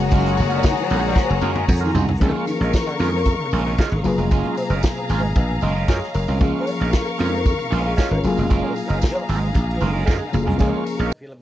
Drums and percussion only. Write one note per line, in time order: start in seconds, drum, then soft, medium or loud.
0.11 kick loud
0.11 closed hi-hat medium
0.11 tambourine medium
0.26 closed hi-hat soft
0.37 open hi-hat medium
0.37 tambourine medium
0.50 closed hi-hat soft
0.50 tambourine soft
0.63 kick loud
0.63 snare loud
0.63 tambourine loud
0.77 closed hi-hat medium
0.77 tambourine soft
0.89 open hi-hat medium
0.89 tambourine soft
1.03 closed hi-hat soft
1.16 kick loud
1.16 snare medium
1.16 tambourine medium
1.42 high tom medium
1.42 tambourine medium
1.55 high tom medium
1.68 kick loud
1.68 mid tom medium
1.68 tambourine medium
1.95 floor tom loud
1.95 tambourine medium
2.08 floor tom loud
2.21 kick loud
2.21 closed hi-hat medium
2.21 tambourine medium
2.47 open hi-hat medium
2.47 tambourine medium
2.73 kick loud
2.73 snare loud
2.73 closed hi-hat medium
2.73 tambourine loud
2.87 tambourine soft
2.99 open hi-hat medium
2.99 tambourine soft
3.25 kick medium
3.25 closed hi-hat medium
3.25 tambourine medium
3.51 open hi-hat medium
3.51 tambourine soft
3.78 kick loud
3.78 snare loud
3.78 closed hi-hat medium
3.78 tambourine medium
4.04 open hi-hat medium
4.04 tambourine medium
4.18 tambourine soft
4.31 kick loud
4.31 closed hi-hat medium
4.31 tambourine medium
4.57 open hi-hat medium
4.57 tambourine soft
4.70 tambourine soft
4.83 kick medium
4.83 snare loud
4.83 closed hi-hat medium
4.83 tambourine loud
4.97 tambourine soft
5.09 open hi-hat medium
5.09 tambourine soft
5.36 kick loud
5.36 closed hi-hat medium
5.36 tambourine medium
5.61 open hi-hat medium
5.61 tambourine soft
5.88 kick loud
5.88 snare loud
5.88 closed hi-hat medium
5.88 tambourine medium
6.03 snare soft
6.14 open hi-hat medium
6.14 tambourine medium
6.28 tambourine soft
6.41 kick loud
6.41 closed hi-hat soft
6.41 tambourine medium
6.67 open hi-hat medium
6.67 tambourine soft
6.93 kick loud
6.93 snare loud
6.93 closed hi-hat medium
6.93 tambourine loud
7.07 tambourine soft
7.19 open hi-hat medium
7.19 tambourine soft
7.45 kick loud
7.45 closed hi-hat medium
7.45 tambourine medium
7.60 tambourine soft
7.72 open hi-hat medium
7.72 tambourine soft
7.98 kick loud
7.98 snare loud
7.98 closed hi-hat medium
7.98 tambourine medium
8.24 open hi-hat medium
8.24 tambourine medium
8.37 tambourine soft
8.50 kick loud
8.50 closed hi-hat medium
8.50 tambourine soft
8.76 open hi-hat medium
8.76 tambourine soft
8.89 tambourine soft
9.02 kick loud
9.02 snare loud
9.02 closed hi-hat medium
9.02 tambourine loud
9.15 tambourine soft
9.29 open hi-hat medium
9.29 tambourine soft
9.54 kick loud
9.54 closed hi-hat medium
9.54 tambourine medium
9.81 open hi-hat medium
9.81 tambourine soft
10.07 kick loud
10.07 snare medium
10.07 tambourine medium
10.33 mid tom medium
10.33 tambourine medium
10.47 floor tom medium
10.59 kick loud
10.59 closed hi-hat medium
10.59 tambourine soft
10.86 open hi-hat medium
10.86 tambourine soft
10.99 tambourine soft